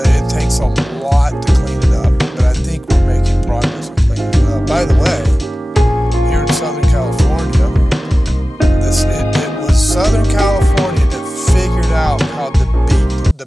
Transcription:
0.04 A#1 F3 A#3 C#4 G#4, kick, closed hi-hat
0.40 closed hi-hat
0.62 G#1
0.76 snare, closed hi-hat
1.12 A#1, kick, closed hi-hat
1.31 F3 A#3 C#4 G#4
1.47 C2 D#3 A#3 C4 G4, kick, closed hi-hat
1.67 closed hi-hat
1.82 C2, kick, closed hi-hat
2.04 kick
2.20 snare, closed hi-hat
2.39 kick, closed hi-hat
2.54 C2, closed hi-hat
2.88 F1 D#3 G#3 C4 F4, kick, closed hi-hat
3.26 closed hi-hat
3.47 G#1
3.62 snare, closed hi-hat
3.97 G#1, kick, closed hi-hat
4.16 D#3 G#3 C4 F4, closed hi-hat
4.33 G1 D#3 A#3 C#4 G4, kick, closed hi-hat
4.67 D#3 A#3 C#4 G4, closed hi-hat
4.90 G1, kick, snare
5.06 snare, closed hi-hat
5.25 kick, closed hi-hat
5.40 D#3 A#3 C#4 G4, closed hi-hat
5.75 A#1 F3 A#3 C#4 G#4 A#4 G#5 C#6, kick, closed hi-hat
6.12 F4, closed hi-hat
6.33 G#1
6.47 snare, closed hi-hat
6.83 A#1, kick, closed hi-hat
7.02 F3 A#3 C#4 G#4
7.19 C2 D#3 A#3 C4 G4 D#5 C6, kick, closed hi-hat
7.39 closed hi-hat
7.53 C2, kick, closed hi-hat
7.76 kick
7.91 snare, closed hi-hat
8.11 kick, closed hi-hat
8.26 C2, closed hi-hat
8.60 F1 D#3 G#3 C4 D#4 F4 G#4 F5 D#6, kick, closed hi-hat
8.97 D#4, closed hi-hat
9.19 G#1
9.33 snare, closed hi-hat
9.69 G#1, kick, closed hi-hat
9.88 D#3 G#3 C4 F4
10.04 G1 D#3 A#3 C#4 G4 D#5 C#6, closed hi-hat
10.24 closed hi-hat
10.39 D#3 A#3 C#4 G4, closed hi-hat
10.61 G1, kick, snare
10.77 snare, closed hi-hat
10.96 kick, closed hi-hat
11.11 D#3 A#3 C#4 G4, closed hi-hat
11.47 A#1 F3 A#3 C#4 G#4 A#4 G#5, kick, closed hi-hat
11.83 closed hi-hat
12.04 G#1
12.19 snare, closed hi-hat
12.54 A#1, kick, closed hi-hat
12.73 F3 A#3 C#4 G#4
12.90 C2 D#3 A#3 C4 G4 D#5 C6, kick, closed hi-hat
13.10 closed hi-hat
13.25 C2, kick, closed hi-hat

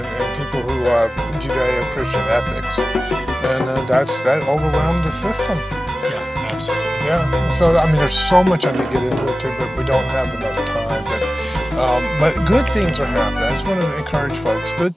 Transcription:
Already playing: G1
0.03 B3 B4 C5 E5 B5, cowbell, maracas
0.20 G3 G4 B4 D5 G5, cowbell, high conga, low agogo, maracas
0.36 B4 D5, high conga, maracas
0.52 B3 G4 B4 B5, cowbell, high conga, low agogo, maracas
0.68 D2 A4 C5, cowbell, low agogo, maracas
0.85 F#4 F#5 F#6, cowbell, high conga, low agogo, maracas
1.02 C4 C5 C6, high conga, maracas
1.16 A1, cowbell, high conga, low timbale, low agogo, maracas
1.33 E3 E4 E5, cowbell, high conga, maracas
1.48 A4 C5, cowbell, high conga, low agogo, maracas
1.66 A3 A4 A5, high conga
1.82 cowbell, high conga, low agogo, maracas
1.97 C2 E4 C5 E5 E6, high conga, maracas
2.14 G3 G4 G5, cowbell, high conga, low conga, low agogo, maracas
2.30 C4 C5 C6, high conga, low conga, low agogo, maracas
2.46 G1, cowbell, high conga, maracas
2.63 B3 B4 C5 E5 B5, cowbell, maracas
2.78 G3 G4 B4 D5 G5, cowbell, high bongo, high conga, low agogo, maracas
2.95 D5 F#5, high bongo, high conga, maracas
3.11 B3 B4 E5 B5, cowbell, high bongo, high conga, low agogo, maracas
3.27 D2 A4 D5, cowbell, low bongo, low agogo, maracas
3.44 F#4 F#5 F#6, cowbell, low bongo, high conga, low agogo, maracas
3.60 C4 C5 C6, low bongo, maracas
3.76 A1, cowbell, low bongo, high conga, low timbale, low agogo, maracas
3.92 E3 E4 E5, cowbell, low bongo, high conga, maracas
4.08 A4 C5, cowbell, high conga, low agogo, maracas
4.25 A3 A4 A5, high conga
4.41 cowbell, high conga, low agogo, maracas
4.57 C2 E4 C5 E5 E6, high conga, maracas
4.73 G3 G4 G5, cowbell, high conga, low conga, low agogo, maracas
4.89 C4 C5 C6, high conga, low agogo, maracas
5.05 G1, cowbell, high conga, maracas
5.22 B3 B4 C5 E5 B5, cowbell, high conga, maracas
5.38 G3 G4 B4 D5 G5, cowbell, high conga, low agogo, maracas
5.55 B4 D5, high conga
5.71 B3 G4 B4 B5, cowbell, high conga, low agogo, maracas
5.86 D2 A4 C5, cowbell, low agogo, maracas
6.03 F#4 F#5 F#6, cowbell, high conga, low agogo, maracas
6.20 C4 C5 C6, high conga
6.35 A1, cowbell, high conga, low agogo, maracas
6.52 E3 E4 E5, cowbell, high conga, maracas
6.68 A4 C5, cowbell, high conga, low agogo, maracas
6.84 A3 A4 A5, high conga
7.00 cowbell, high conga, low agogo, maracas
7.15 C2 E4 C5 E5 E6, high conga, maracas
7.33 G3 G4 G5, cowbell, high conga, low conga, low agogo, maracas
7.50 C4 C5 C6, high conga, low conga, low agogo
7.65 G1, cowbell, high conga, low timbale, maracas
7.81 B3 B4 C5 E5 B5, cowbell, high conga, maracas
7.97 G3 G4 B4 D5 G5, cowbell, high conga, low agogo, maracas
8.15 E5 G5, high conga
8.30 B3 B4 B5, cowbell, high conga, low agogo, maracas
8.45 D2, cowbell, high bongo, low agogo, maracas
8.63 F#4 F#5 F#6, cowbell, high bongo, high conga, high timbale, low agogo, maracas
8.74 high timbale
8.79 C4 C5 C6, low bongo, high conga
8.85 high timbale
8.95 A1, cowbell, low bongo, high conga, low agogo, maracas
9.12 E3 E4 E5, cowbell, low bongo, high conga, maracas
9.17 low timbale
9.27 A4 C5, cowbell, high conga, low agogo, maracas
9.44 A3 A4 A5, high conga
9.60 cowbell, high conga, low agogo, maracas
9.75 C2 E4 C5 E5 E6, high conga, maracas
9.92 G3 G4 G5, cowbell, high conga, low conga, low agogo, maracas
10.09 C4 C5 C6, high conga, low agogo, maracas
10.24 G1, cowbell, high conga, maracas
10.41 G3 G4 C5 E5 G5, cowbell, maracas
10.57 D3 D4 B4 D5, cowbell, high conga, low agogo, maracas
10.75 B4 D5, high conga
10.89 G3 G4 B4 G5, cowbell, high conga, low agogo, maracas
11.06 D2 A4 C5, cowbell, low agogo, maracas
11.21 D4 D5 D6, cowbell, high conga, low agogo, maracas
11.39 A3 A4 A5, high conga, maracas
11.54 A1, cowbell, high conga, low timbale, low agogo, maracas
11.71 E3 E4 E5, cowbell, high conga, maracas
11.87 A4 C5, cowbell, high conga, low agogo, maracas
12.04 A3 A4 A5, high conga, maracas
12.19 cowbell, high conga, low agogo, maracas
12.35 C2 E4 C5 E5 E6, high conga, maracas
12.52 G3 G4 G5, cowbell, high conga, low conga, low agogo, maracas
12.68 C4 C5 C6, low agogo, maracas
12.84 G1, cowbell, high conga, low timbale, maracas
13.00 G3 G4 C5 E5 G5, cowbell, maracas
13.16 D3 D4 B4 D5, cowbell, high conga, low agogo, maracas
13.34 D5 F#5, high conga
13.49 G3 G4 B4 E5 G5, cowbell, high conga, low agogo, maracas
13.64 D2 A4 D5, cowbell, low agogo, maracas
13.81 D4 D5 D6, cowbell, high conga, low agogo, maracas
13.97 A3 A4 A5, high conga, maracas
14.12 A1, cowbell, high conga, low timbale, low agogo, maracas
14.29 E3 E4 E5, cowbell, high conga, maracas
14.46 A4 C5, cowbell, high conga, low agogo, maracas
14.62 A3 A4 A5, high conga
14.78 cowbell, high conga, low agogo, maracas

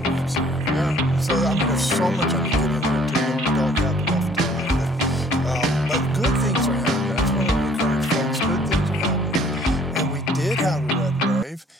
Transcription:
0.05 F1 F2 C3
0.36 F1 F2 C3
0.68 D2 F2 D3
0.99 F1 F2 C3
1.29 C2 C3 G3
1.60 C2 C3 A#3
1.91 G2 C3 A3
2.22 E2 C3 G3
2.52 D2 D3 A3, kick, closed hi-hat
2.83 D2 D3 A3, closed hi-hat
3.15 C3 D3 B3, snare, closed hi-hat, tambourine
3.46 D2 D3 A3, closed hi-hat
3.76 G1 G2 D3, kick, closed hi-hat
4.07 G1 G2 F3, closed hi-hat
4.38 E1 G2 E3, snare, closed hi-hat, tambourine
4.69 F1 F2 C3, kick, closed hi-hat
5.00 F1 F2 C3, closed hi-hat
5.31 F1 F2 C3, closed hi-hat
5.63 D2 F2 D3, snare, closed hi-hat, tambourine
5.94 F1 F2 C3, closed hi-hat
6.24 C2 C3 G3, kick, closed hi-hat
6.55 C2 C3 A#3, closed hi-hat
6.87 G2 C3 A3, snare, closed hi-hat, tambourine
7.18 C#2 C3 G3, kick, closed hi-hat
7.49 D2 D3 A3, kick, closed hi-hat
7.80 D2 D3 A3, closed hi-hat
8.11 C3 D3 B3, snare, closed hi-hat, tambourine
8.42 F1 D3 A3, closed hi-hat
8.73 G1 G2 D3, kick, closed hi-hat
9.05 G1 G2 F3, closed hi-hat
9.35 D2 G2 E3, snare, closed hi-hat, tambourine
9.66 F1 F2 C3, kick, closed hi-hat
9.99 F2 C3
10.29 F2 C3
10.60 F2 D3
10.91 F2 C3
11.22 C3 G3

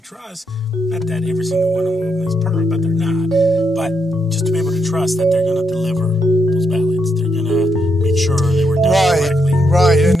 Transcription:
0.48 A2
0.73 F#4
1.01 E3
1.26 F#4
1.51 C#5
1.76 F#4
2.02 E3
2.27 A2
2.54 E4
2.79 E3
3.05 E4
3.31 C#5
3.58 E4
3.87 E3
4.13 A2
4.41 F#4
4.67 E3
4.94 F#4
5.19 C#5
5.45 F#4
5.72 E3
5.97 A2
6.22 F#4
6.48 E3
6.74 F#4
6.99 A2
7.25 E4
7.49 E4 G#4
7.76 F#2
8.01 A4
8.27 C#3
8.51 A4
8.77 E5
9.01 A4
9.27 C#3
9.52 F#2
9.79 A4
10.03 F#3

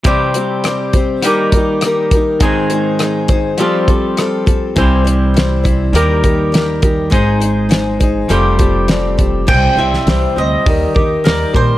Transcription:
0.04 C3 E3 G3 C4 E4 G4 C5, kick, closed hi-hat
0.34 G3 C4 G4 C5, closed hi-hat
0.64 G3 C4 G4, cross-stick, closed hi-hat
0.68 C5
0.93 C4 G4 C5, kick, closed hi-hat
0.98 G3
1.22 D#3 G3 A#3 D#4 G4, closed hi-hat
1.27 A#4
1.52 A#4, kick, closed hi-hat
1.56 D#4 G4
1.81 G3 D#4, cross-stick, closed hi-hat
1.86 G4 A#4
2.11 G4 A#4, kick, closed hi-hat
2.16 D#4
2.40 G#2 D#3 G#3 C4 D#4 G#4, kick, closed hi-hat
2.44 C5
2.70 G#4 C5, closed hi-hat
2.74 D#4
2.99 G#3 D#4 G#4 C5, cross-stick, closed hi-hat
3.28 G#4 C5, kick, closed hi-hat
3.33 D#4
3.58 F3 G3 C4 F4 G4 A4, closed hi-hat
3.88 C4 G4 A4, kick, closed hi-hat
4.17 G3 C4 G4 A4, cross-stick, closed hi-hat
4.46 C4 G4 A4, kick, closed hi-hat
4.76 C2 C3 E3 G3 C4 E4 C5, kick, closed hi-hat
5.04 G3 C4 E4 C5, closed hi-hat
5.34 G3 C4 E4 C5, snare, closed hi-hat
5.63 G3 C4 E4 C5, kick, closed hi-hat
5.93 D#2 D#3 G3 A#3 D#4 G4 A#4, closed hi-hat
6.24 D#4 G4 A#4, kick, closed hi-hat
6.52 G3 D#4 G4 A#4, snare, closed hi-hat
6.82 D#4 G4 A#4, kick, closed hi-hat
7.10 G#1 G#3 D#4 G#4 C5, kick, closed hi-hat
7.40 D#4 G#4 C5, closed hi-hat
7.69 G#3 D#4 G#4 C5, snare, closed hi-hat
8.00 D#4 G#4 C5, kick, closed hi-hat
8.29 F1 F3 G3 A3 C4 G4 A4 C5, closed hi-hat
8.59 C4 G4 A4, kick, closed hi-hat
8.88 G3 C4 G4 A4, snare, closed hi-hat
9.18 C4 G4 A4, kick, closed hi-hat
9.47 C2 C3 E3 G3 C4 E4 C5 G5, kick, crash
9.76 C2 C4 E4 C5 E5
9.81 G3
9.94 snare
10.07 C2 C3 E3 G3 C4 E4 C5, snare, open hi-hat
10.36 D2 G3 C4 E4 C5 D#5
10.66 D#2 D#3 G3 D#4 G4 A#4, kick, open hi-hat
10.94 D#2 D#4 G4 A#4, kick
11.24 D#2 D#3 G3 D#4 G4 A#4 D5, snare, open hi-hat
11.53 A#2 G3 G4 A#4 C5, kick
11.57 D#4

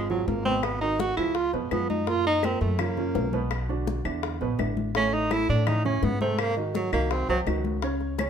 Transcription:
Already playing: G#1
0.09 F3 F#3 F4 G#4, high bongo, high conga, low conga
0.27 G#1 A#3, high bongo, low bongo, high conga
0.45 B2 B3 C4 B4, high conga
0.63 B3, high bongo, high conga, claves
0.81 D#3 D#4 F#4, high bongo, high conga
0.99 F#4, high bongo, high conga
1.17 C#2 F3 E4 F4 G#4, high bongo, high conga, claves
1.35 F4, high bongo, high conga
1.53 F2 B2 G#3 B3 B4, high bongo, high conga
1.71 F#2 F3 B3 F4 G#4, high bongo, low bongo, high conga, claves
1.90 D#4, high conga
2.07 A#2 A#3 F4 A#4, high bongo
2.25 D#4, high bongo, high conga
2.43 A#2 A#3 C4 A#4, high bongo, high conga, claves
2.61 F#2 A3, high bongo, high conga
2.79 C#3 A#3 C#4 F4, high bongo, high conga, low conga, claves
2.97 C#3 C#4 F4, high bongo, high conga, low conga
3.15 B1, high bongo, low bongo, high conga
3.33 B2 B3 B4, high conga
3.51 high bongo, high conga, claves
3.69 D3 D4 F#4, high bongo, high conga
3.87 high bongo, high conga
4.05 E2 D3 D4 E4, high bongo, high conga, claves
4.23 high bongo, high conga
4.41 A#1 B2 B3 B4, high bongo, high conga
4.59 A1 D3 D4 E4, high bongo, low bongo, high conga, claves
4.77 high conga
4.95 A2 A3 C#4 A4, high bongo
5.13 D#4, high bongo, high conga
5.31 A2 A3 E4 A4, high bongo, high conga, claves
5.49 A2 D4, high bongo
5.67 C#3 C#4 D#4 E4, high bongo, high conga, low conga, claves
5.85 C#3 C#4 E4, high bongo, high conga, low conga
6.03 G#2 B3, high bongo, low bongo, high conga
6.21 C3 A3 C4 C5, high conga
6.39 A#3, high bongo, high conga, claves
6.57 D#3 D#4 F#4, high bongo, high conga
6.75 F#3, high bongo, high conga
6.92 C2 D#3 A#3 D#4 F#4, high bongo, high conga, claves
7.11 C4, high bongo, high conga
7.29 C2 C3 F#3 C4 C5, high bongo, high conga
7.47 C#2 D#3 D#4 F#4, high bongo, low bongo, high conga, claves
7.65 high conga
7.82 C#3 C#4 C#5, high bongo
8.00 high bongo, high conga
8.18 C#3 C#4 C#5, high bongo, high conga, claves

